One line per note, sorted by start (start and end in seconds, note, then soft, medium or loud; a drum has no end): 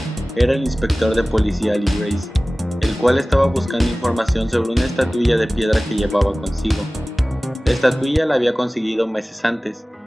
0.05 0.12 D#3 loud
0.05 closed hi-hat soft
0.17 0.27 D#1 medium
0.17 0.24 G3 medium
0.17 closed hi-hat medium
0.29 0.37 D#4 medium
0.29 closed hi-hat soft
0.41 0.51 D#2 medium
0.41 0.49 D#3 medium
0.41 kick loud
0.41 closed hi-hat soft
0.54 0.61 D#3 loud
0.54 closed hi-hat soft
0.65 0.86 D#1 medium
0.65 0.76 D#3 medium
0.65 closed hi-hat medium
0.78 0.88 D#3 medium
0.78 closed hi-hat soft
0.90 1.10 D#2 medium
0.90 0.94 D#4 medium
0.90 kick loud
0.90 snare loud
0.90 closed hi-hat soft
1.02 1.09 A#3 loud
1.02 closed hi-hat soft
1.14 1.34 D#1 medium
1.14 1.25 A#2 medium
1.14 closed hi-hat medium
1.26 1.33 A#2 medium
1.26 closed hi-hat medium
1.38 1.58 F1 loud
1.38 1.45 F3 medium
1.38 kick loud
1.38 closed hi-hat soft
1.50 1.57 F3 loud
1.50 closed hi-hat soft
1.62 1.72 F2 medium
1.62 1.70 G#3 medium
1.62 closed hi-hat medium
1.74 1.82 F4 medium
1.74 closed hi-hat soft
1.87 1.97 F1 medium
1.87 1.94 F3 medium
1.87 kick loud
1.87 snare loud
1.87 closed hi-hat soft
1.99 2.06 F3 loud
1.99 closed hi-hat soft
2.11 2.21 F2 medium
2.11 2.18 G#3 medium
2.11 closed hi-hat medium
2.23 2.30 F4 medium
2.23 closed hi-hat soft
2.35 2.56 F1 medium
2.35 2.42 F3 medium
2.35 kick loud
2.35 closed hi-hat soft
2.47 2.54 F3 loud
2.47 closed hi-hat soft
2.59 2.79 F2 medium
2.59 2.66 G#3 medium
2.59 closed hi-hat medium
2.71 2.78 F4 medium
2.71 closed hi-hat soft
2.83 2.93 F1 medium
2.83 2.90 F3 medium
2.83 kick loud
2.83 snare loud
2.83 closed hi-hat soft
2.95 3.03 F3 loud
2.95 closed hi-hat soft
3.08 3.18 F2 medium
3.08 3.15 G#3 medium
3.08 closed hi-hat medium
3.20 3.27 F4 medium
3.20 closed hi-hat medium
3.32 3.52 F1 loud
3.32 3.39 F3 medium
3.32 kick loud
3.32 closed hi-hat soft
3.44 3.51 F3 loud
3.44 closed hi-hat soft
3.56 3.66 F2 medium
3.56 3.63 G#3 medium
3.56 closed hi-hat medium
3.68 3.75 F4 medium
3.68 closed hi-hat soft
3.80 3.90 F1 loud
3.80 3.87 F3 medium
3.80 kick loud
3.80 snare loud
3.80 closed hi-hat soft
3.92 3.99 F3 loud
3.92 closed hi-hat soft
4.04 4.15 F2 medium
4.04 4.11 G#3 medium
4.04 closed hi-hat medium
4.16 4.24 F4 medium
4.16 closed hi-hat medium
4.28 4.49 F1 medium
4.28 4.36 F3 medium
4.28 kick loud
4.28 closed hi-hat medium
4.40 4.48 F3 medium
4.40 closed hi-hat soft
4.53 4.63 F2 medium
4.53 4.60 G#3 medium
4.53 closed hi-hat medium
4.65 4.72 F4 medium
4.65 closed hi-hat soft
4.77 4.87 F1 medium
4.77 4.84 F3 medium
4.77 kick loud
4.77 snare loud
4.77 closed hi-hat medium
4.89 4.96 F3 loud
4.89 closed hi-hat soft
5.01 5.11 F2 medium
5.01 5.08 G#3 medium
5.01 closed hi-hat medium
5.13 5.20 F4 medium
5.13 closed hi-hat medium
5.25 5.45 D#2 loud
5.25 5.32 D#3 medium
5.25 kick loud
5.25 closed hi-hat medium
5.37 5.45 D#3 loud
5.37 closed hi-hat soft
5.50 5.60 D#1 medium
5.50 5.57 G3 medium
5.50 closed hi-hat medium
5.62 5.69 D#4 medium
5.62 closed hi-hat medium
5.73 5.84 D#2 medium
5.73 5.81 D#3 medium
5.73 kick loud
5.73 snare loud
5.73 closed hi-hat medium
5.86 5.93 D#3 loud
5.86 closed hi-hat soft
5.98 6.08 D#1 medium
5.98 6.05 G3 medium
5.98 closed hi-hat medium
6.10 6.17 D#4 medium
6.10 closed hi-hat medium
6.21 6.42 D#2 medium
6.21 6.29 D#3 medium
6.21 kick loud
6.21 closed hi-hat medium
6.34 6.41 D#3 loud
6.34 closed hi-hat soft
6.46 6.67 D#1 medium
6.46 6.53 G3 medium
6.46 closed hi-hat medium
6.58 6.65 D#4 medium
6.58 closed hi-hat medium
6.70 6.81 D#2 medium
6.70 6.78 D#3 medium
6.70 kick loud
6.70 snare loud
6.70 closed hi-hat medium
6.83 6.90 D#3 loud
6.83 closed hi-hat soft
6.95 7.05 D#1 medium
6.95 7.02 G3 medium
6.95 closed hi-hat medium
7.07 7.14 D#4 medium
7.07 closed hi-hat medium
7.19 7.39 C2 loud
7.19 7.26 C3 medium
7.19 kick loud
7.19 closed hi-hat medium
7.31 7.38 C3 loud
7.31 closed hi-hat soft
7.43 7.53 C3 medium
7.43 7.50 D#3 medium
7.43 closed hi-hat medium
7.55 7.62 C4 medium
7.55 closed hi-hat medium
7.67 7.77 C2 loud
7.67 7.74 C3 medium
7.67 kick loud
7.67 snare loud
7.67 closed hi-hat soft
7.79 7.86 C3 loud
7.79 closed hi-hat soft
7.91 8.02 C3 medium
7.91 7.99 D#3 medium
7.91 closed hi-hat loud
8.04 8.11 C4 medium
8.04 closed hi-hat medium